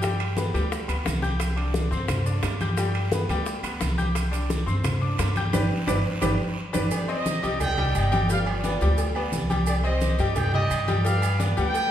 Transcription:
Already playing: upright bass G2
0.02 grand piano G3 G4 G5, high bongo, high conga, high timbale, maracas
0.20 high bongo, high conga, high timbale, claves
0.37 grand piano B3 B4 B5, high bongo, high conga, short guiro, maracas
0.54 upright bass D2, grand piano G3 G4 G5, high bongo, high conga, high timbale, short guiro, maracas
0.71 high bongo, high conga, long guiro, maracas
0.88 upright bass D2, grand piano B3 B4 B5, high conga, high timbale, claves, maracas
1.05 upright bass C2, high bongo, low bongo, high conga, high timbale, short guiro, maracas
1.22 grand piano G4 G5 G6, high bongo, high conga, short guiro, maracas
1.39 high bongo, high conga, high timbale, claves, maracas
1.56 grand piano D4 D5 D6, high bongo, high conga, high timbale
1.74 high bongo, high conga, short guiro, maracas
1.91 upright bass G2, grand piano C4 C5 C6, high bongo, short guiro, maracas
2.08 high bongo, high conga, low conga, high timbale, long guiro, claves, maracas
2.26 grand piano D4 D5 D6, high conga, maracas
2.43 upright bass G2, high bongo, low bongo, high conga, high timbale, low timbale, short guiro, claves, maracas
2.61 grand piano G4 G5 G6, high bongo, high conga, high timbale, short guiro, maracas
2.77 grand piano G3 G4 G5, high bongo, high conga, high timbale, long guiro, maracas
2.94 high bongo, high conga, high timbale, claves
3.12 grand piano B3 B4 B5, high bongo, high conga, short guiro, maracas
3.29 upright bass D2, grand piano G3 G4 G5, high bongo, high conga, high timbale, short guiro, maracas
3.46 high bongo, high conga, long guiro, maracas
3.63 upright bass D2, grand piano B3 B4 B5, high conga, high timbale, claves, maracas
3.81 upright bass C2, high bongo, low bongo, high conga, high timbale, short guiro, maracas
3.98 grand piano G4 G5 G6, high bongo, high conga, short guiro, maracas
4.15 high bongo, high conga, high timbale, long guiro, claves, maracas
4.31 grand piano D4 D5 D6, high bongo, high conga, high timbale, maracas
4.50 high bongo, high conga, short guiro, maracas
4.66 upright bass G2, grand piano C4 C5 C6, high bongo, short guiro, maracas
4.84 high bongo, high conga, low conga, high timbale, long guiro, claves, maracas
5.01 grand piano D4 D5 D6, high conga
5.18 upright bass G2, high bongo, low bongo, high conga, high timbale, low timbale, short guiro, claves, maracas
5.36 grand piano G4 G5 G6, high bongo, high conga, high timbale, short guiro, maracas
5.53 upright bass G1, grand piano G4 B4 D5, low bongo, high conga, high timbale, long guiro, claves, maracas
5.87 upright bass G1, grand piano G4 B4 D5, low bongo, high conga, high timbale, long guiro, claves, maracas
6.22 upright bass G1, grand piano G4 B4 D5, low bongo, high conga, high timbale, long guiro, claves, maracas
6.73 upright bass G1, grand piano G4 B4 D5, low bongo, high conga, high timbale, long guiro, claves, maracas
6.91 trumpet section G4 D5, cowbell, high conga, low agogo, long guiro, claves, maracas
7.08 grand piano C4 C5 D#5, trumpet section G4 D#5, high conga, low agogo
7.26 cowbell, high conga, short guiro, maracas
7.43 upright bass C2, grand piano G3 G4 G5, cowbell, short guiro, maracas
7.60 trumpet section D5 D#5 G5, cowbell, high conga, low conga, low agogo, long guiro, claves, maracas
7.78 grand piano G3 G4 G5, high conga, low conga
7.95 upright bass G1, trumpet section D5 D#5 G5, cowbell, high conga, low agogo, short guiro, claves, maracas
8.12 grand piano G3 G4 G5, cowbell, high conga, low agogo, short guiro, maracas
8.29 grand piano G3 G4 G5, trumpet section B4 D5 F5, cowbell, high conga, maracas
8.46 trumpet section F4 B4 D5, high conga, low agogo, claves
8.64 grand piano B3 B4 D5, cowbell, high conga, low agogo, short guiro, maracas
8.81 upright bass D2, grand piano G3 G4 G5, cowbell, high conga, short guiro, maracas
8.98 cowbell, high conga, low agogo, long guiro, maracas
9.15 grand piano B3 B4 D5, high conga, low agogo, claves
9.32 upright bass C2, cowbell, high conga, short guiro, maracas
9.50 grand piano G3 G4 G5, high conga, low agogo, short guiro, maracas
9.66 trumpet section G4 D5, cowbell, high conga, low agogo, long guiro, claves, maracas
9.84 grand piano C4 C5 D#5, trumpet section G4 D#5, low agogo
10.01 cowbell, high conga, short guiro, maracas
10.19 upright bass G2, grand piano G3 G4 G5, cowbell, short guiro, maracas
10.35 trumpet section D5 D#5 G5, cowbell, high conga, low conga, low agogo, long guiro, claves, maracas
10.53 grand piano G3 G4 G5, trumpet section G4 D#5, high conga, low conga
10.70 upright bass G2, cowbell, high conga, low agogo, short guiro, claves, maracas
10.88 grand piano G3 G4 G5, cowbell, high conga, low agogo, short guiro, maracas
11.05 grand piano G3 G4 G5, trumpet section B4 D5 F5, cowbell, high conga, long guiro, maracas
11.22 high conga, low agogo, claves, maracas
11.39 grand piano B3 B4 D5, cowbell, high conga, low agogo, short guiro, maracas
11.57 upright bass D2, grand piano G3 G4 G5, trumpet section B4 D5 G5, cowbell, high conga, short guiro, maracas
11.74 cowbell, low agogo, long guiro, maracas

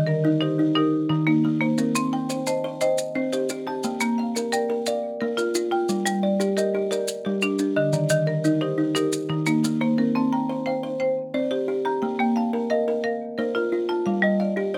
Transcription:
Already playing: marimba D#3, kalimba D#5
0.07 marimba A#4, kalimba A#4
0.25 kalimba D#4
0.41 marimba D#4 G4, kalimba C5
0.59 kalimba D#4
0.75 marimba D#4 A#4, kalimba G4
1.09 kalimba D#3, marimba D#4
1.27 marimba A#3, kalimba D#4
1.45 kalimba A#3
1.61 marimba A#3, kalimba C5
1.78 kalimba C4, marimba A#4, maracas
1.95 marimba C4, kalimba C6, maracas
2.13 marimba G5, kalimba G5
2.30 kalimba C5, maracas
2.47 marimba C5 D#5, kalimba A5, maracas
2.64 kalimba C5
2.81 marimba C5 G5, kalimba D#5, maracas
2.98 maracas
3.15 kalimba C4, marimba C5
3.33 marimba G4, kalimba C5, maracas
3.49 kalimba G4, maracas
3.67 marimba G4, kalimba A5
3.83 kalimba A#3, marimba G5, maracas
4.01 marimba A#3, kalimba A#5, maracas
4.18 marimba F5, kalimba F5
4.36 kalimba A#4, maracas
4.52 marimba A#4 D5, kalimba G5, maracas
4.70 kalimba A#4
4.86 marimba A#4 F5, kalimba D5, maracas
5.21 kalimba A#3, marimba A#4
5.37 marimba F4, kalimba A#4, maracas
5.55 kalimba F4, maracas
5.71 marimba F4, kalimba G5
5.89 kalimba G3, maracas
6.06 marimba G3, kalimba G5, maracas
6.23 kalimba D5, marimba D5
6.40 kalimba G4, maracas
6.57 marimba G4 A#4, kalimba D#5, maracas
6.75 kalimba G4
6.91 marimba G4 D5, kalimba A#4, maracas
7.08 maracas
7.25 kalimba G3, marimba G4
7.42 marimba D4, kalimba G4, maracas
7.59 kalimba D4, maracas
7.76 marimba D3, kalimba D#5
7.93 kalimba D#3, marimba D5, maracas
8.10 marimba D#3, kalimba D#5, maracas
8.27 kalimba A#4, marimba A#4
8.44 kalimba D#4, maracas
8.61 marimba D#4 G4, kalimba C5
8.78 kalimba D#4
8.95 marimba D#4 A#4, kalimba G4, maracas
9.12 maracas
9.30 kalimba D#3, marimba D#4
9.46 marimba A#3, kalimba D#4, maracas
9.64 kalimba A#3, maracas
9.81 marimba A#3, kalimba C5
9.98 kalimba C4, marimba A#4
10.15 marimba C4, kalimba A5
10.33 marimba G5, kalimba A#5
10.50 kalimba C5
10.66 marimba C5 G5, kalimba F5
10.83 kalimba C5
11.00 marimba C5 G5
11.34 kalimba C4 D5, marimba C5
11.51 marimba G4, kalimba C5
11.68 kalimba G4
11.85 marimba G4, kalimba A#5
12.02 kalimba A#3, marimba G5
12.19 marimba A#3, kalimba G5
12.36 marimba F5, kalimba A5
12.53 kalimba A#4
12.70 marimba A#4 F5, kalimba D#5
12.88 kalimba A#4
13.04 marimba A#4 F5
13.38 kalimba A#3 C5, marimba A#4
13.55 marimba F4, kalimba A#4
13.72 kalimba F4
13.89 marimba F4, kalimba A5
14.06 kalimba G3, marimba F5
14.22 marimba G3, kalimba D#5
14.40 marimba D5, kalimba F5
14.57 kalimba G4
14.74 marimba G4 D5, kalimba C5

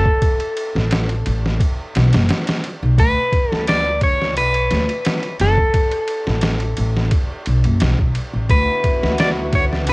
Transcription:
Already playing: clean electric guitar A4
0.06 kick
0.22 kick, ride
0.40 ride
0.57 ride
0.75 upright bass A1, snare
0.91 snare, ride
1.09 ride
1.26 upright bass A1, ride
1.46 snare
1.60 kick, ride
1.95 upright bass B1, snare, ride
2.13 upright bass F#1, snare, ride
2.29 snare, ride
2.47 snare, ride
2.64 ride
2.83 upright bass B1
2.98 upright bass D2, clean electric guitar B4, kick, ride
3.32 kick, ride
3.52 upright bass D2, clean electric guitar A4, snare
3.67 clean electric guitar D5, snare, ride
4.01 upright bass D2, clean electric guitar C#5, kick, ride
4.22 snare
4.36 upright bass B1, clean electric guitar B4, ride
4.54 ride
4.71 upright bass D2, snare, ride
4.89 ride
5.05 snare, ride
5.23 ride
5.39 upright bass F#1, clean electric guitar A4, snare, ride
5.57 kick
5.74 kick, ride
5.91 ride
6.08 ride
6.27 upright bass A1, snare
6.41 snare, ride
6.60 ride
6.77 upright bass A1, ride
6.97 snare
7.11 kick, ride
7.46 upright bass B1, ride
7.64 upright bass F#1, ride
7.80 upright bass B1, snare, ride
7.99 upright bass B1, kick
8.15 ride
8.33 upright bass A1
8.50 upright bass D2, string section D3 B3 E4 F#4, clean electric guitar B4, kick, ride
8.84 kick, ride
9.03 upright bass D2, snare
9.18 clean electric guitar D5, snare, ride
9.53 upright bass D2, clean electric guitar C#5, kick, ride
9.73 snare
9.87 upright bass B1, string section C#4 A4, clean electric guitar B4, ride

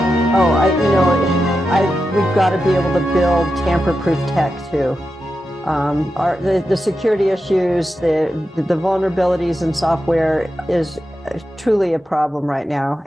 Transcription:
Already playing: double bass section D#2, cello section D#2, bassoon F#3, french horn section A#3, clarinet F#4, oboe A#4, flute A#5
0.00 viola section F#4, violin section F#4 D#5
0.11 viola section D#4, violin section A#4 F#5
0.21 viola section F#4, violin section F#4 D#5
0.33 cello section D#2, double bass section D#2, viola section D#4, violin section A#4 F#5
0.43 viola section F#4, violin section F#4 D#5
0.53 french horn section D#4, viola section D#4, violin section A#4 F#5, oboe D#5, flute D#6
0.66 violin section F#4 D#5, viola section F#4
0.77 double bass section F1, cello section F2, bassoon F3, french horn section C#4, viola section C#4, clarinet G#4, violin section G#4 F5, oboe C#5, flute C#6
0.89 viola section F4, violin section F4 C#5
1.00 viola section C#4, violin section G#4 F5
1.11 viola section F4, violin section F4 C#5
1.21 double bass section F1, cello section F2, viola section C#4, violin section G#4 F5
1.33 violin section F4 C#5, viola section F4
1.43 french horn section C4, viola section C#4, violin section G#4 F5, oboe C5, flute C6
1.54 violin section F4 C#5, viola section F4
1.65 double bass section F#1, cello section F#2, bassoon D#3, french horn section A#3, viola section C#4, clarinet F#4, violin section A#4 D#5, oboe A#4, flute A#5
1.76 viola section D#4, violin section F#4 C#5
1.88 viola section C#4, french horn section D#4, violin section A#4 D#5, oboe D#5, flute D#6
1.98 viola section D#4, violin section F#4 C#5
2.10 double bass section G#1, cello section G#2, bassoon D#3, viola section C4, french horn section C4, clarinet F#4, violin section G#4 G#5, oboe C5, flute C6
2.22 viola section D#4, violin section F#4 F#5
2.34 viola section C4, french horn section C4, violin section G#4 G#5, oboe C5, flute C6
2.46 viola section D#4, violin section F#4 F#5
2.58 double bass section C#2, bassoon C#3, cello section C#3, viola section C#4, french horn section C#4, clarinet F4, violin section G#4 G#5, oboe C#5, flute C#6
2.70 viola section F4, violin section C#5 F5
2.82 viola section C#4, violin section G#4 G#5
2.93 viola section F4, violin section C#5 F5
3.06 double bass section C#2, cello section C#3, viola section C#4, violin section G#4 G#5
3.17 viola section F4, violin section C#5 F5
3.29 viola section C#4, violin section G#4 G#5
3.41 viola section F4, violin section C#5 F5
3.52 double bass section C#2, cello section C#3, viola section C#4, violin section G#4 G#5
3.64 viola section F4, violin section C#5 F5
3.76 viola section C#4, violin section G#4 G#5
3.87 viola section F4, violin section C#5 F5
4.00 double bass section C#2, cello section C#3, viola section C#4, violin section G#4 G#5
4.11 viola section F4, violin section C#5 F5
4.24 viola section C#4, violin section G#4 G#5
4.36 viola section F4, violin section C#5 F5
4.47 double bass section C#2, cello section C#3, viola section F4, violin section G#4 C#5, flute F5
4.71 double bass section C#2, cello section C#3, viola section F4, violin section G#4 C#5
4.95 double bass section C#2, cello section C#3, viola section F4, violin section G#4 C#5, flute G#5
5.20 double bass section C#2, cello section C#3, viola section F4, violin section G#4 C#5, flute A#5
5.44 double bass section C#2, cello section C#3, viola section F4, violin section G#4 C#5, flute G#5
5.68 double bass section C#2, cello section C#3, viola section F4, violin section G#4 C#5
5.91 double bass section C#2, cello section C#3, viola section F4, violin section G#4 C#5
6.15 double bass section C#2, cello section C#3, viola section F4, violin section G#4 C#5, flute C#5
6.40 double bass section C#2, cello section C#3, viola section F#4, violin section G#4 C5, flute D#5
6.65 double bass section C#2, cello section C#3, viola section F#4, violin section G#4 C5
6.90 double bass section C#2, cello section C#3, viola section F#4, violin section G#4 C5
7.16 double bass section C#2, cello section C#3, viola section F#4, violin section G#4 C5, flute F5
7.42 double bass section C#2, cello section C#3, viola section F#4, violin section G#4 C5, flute D#5
7.68 double bass section C#2, cello section C#3, viola section F#4, violin section G#4 C5
7.96 double bass section C#2, cello section C#3, viola section F#4, violin section G#4 C5
8.25 double bass section C#2, cello section C#3, viola section F#4, violin section G#4 C5
8.52 double bass section C#2, cello section C#3, viola section F4, violin section G#4 C#5, flute F5

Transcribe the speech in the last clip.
oh i you know i we've got to be able to build tamper proof tech too. Um, our the, the security issues the the vulnerabilities in software is truly a problem right now.